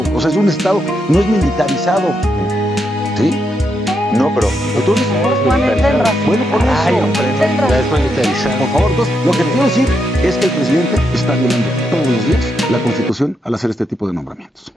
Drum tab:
CC |--------|--------|x-------|--------|
RD |--------|--------|xxxxxxxx|xxxxxxxx|
HH |xxxxxxxx|xxxxxxxx|--------|--------|
TB |--------|--------|--x---x-|--x---x-|
SD |--o---o-|--o---o-|--o---o-|--o---o-|
BD |o---oo--|o----o--|o---oo--|o---oo--|

CC |--------|--------|
RD |xxxxxxxx|xxxxxxxx|
HH |--------|--------|
TB |--x---x-|--x---x-|
SD |--o---o-|--o---o-|
BD |o---oo--|o----o--|